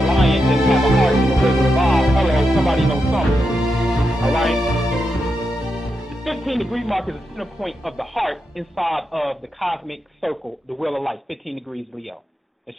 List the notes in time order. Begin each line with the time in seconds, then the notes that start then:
Already playing: C2 G3 C4 E4 C5 E5 G5
0.18 C2 C3 G3, taiko
0.41 C2 G3 C4 A4 A5
0.65 C2 C3 G3 E4
0.89 C2 C3 G3, taiko
1.13 C2 G3 A#3 C4 G4 G5
1.36 C2 C3 G3 C4 G4 G5, taiko
1.60 C2 C3 G3 C4
1.83 C2 G3 E4 E5
2.07 C2 C3 G3, taiko
2.30 C2 G3 C4 E4 E5
2.54 C2 C3 G3 E4, taiko mid
2.78 C2 C3 G3, taiko mid
3.01 C2 G3 C4, taiko low
3.24 A#1 A#2 D3 F3 A#3 D4 F4 D5 F5 A#5, taiko
3.28 A#1
3.49 A#1 D3 A#3 F4
3.73 A#2
3.96 A#1 A#2 D3 F3 A#3, taiko
4.20 A#1 A#2 D3 A#3 F4 A#4 D5 D6
4.43 A#1 D3 A#3 D4 F4
4.67 A#1 A#2 D3 F3, taiko
4.91 A#1 A#2 D3 A#3 E4 A#4 C5 C6
5.14 A#1 A#2 D3 F3 A#3 D4 A#4 A#5, taiko
5.37 A#1 D3 A#3 F4
5.62 A#2 A#3 G4 G5
5.85 A#1 A#2 D3 F3 A#3, taiko
5.97 C4 A4 A5
6.09 A#1 A#2 D3 A#3 D4 A#4 A#5
6.32 A#1 D3 A#3 D4 F4
6.56 A#1 A#2 D3 F3 A#3 F4 F5, taiko
6.80 A#1 A#2 D3 A#3 A#4
7.03 D1 D2 D3 F3 A#3 D4 G4 A4 D5 G5 A5, taiko
7.28 D2 D3 F3 A3
7.51 D2
7.74 D2 D3 F3, taiko
7.98 D2 F3 A3 D4 F4 F5
8.22 D2 D3 F3 A3 D4
8.45 D2 D3 F3, taiko
8.69 D2 F3 G3 A3 D4 E4 E5
8.92 D2 D3 F3 G3 E4 E5
9.16 D2 D3 F3 A3
9.39 D2 F3 D4 D5 F5
9.63 D2 D3 F3
9.87 D2 F3 A3 D4
10.10 D2 D3 F3 A3 D4 C5
10.33 D2 D3 F3 D5
10.57 D2 F3 A3 D4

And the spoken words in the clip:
lion didn't have a heart in the Wizard of Oz. Hello, somebody knows something. All right? The 15 degree mark is the center point of the heart inside of the cosmic circle, the wheel of life, 15 degrees Leo. It's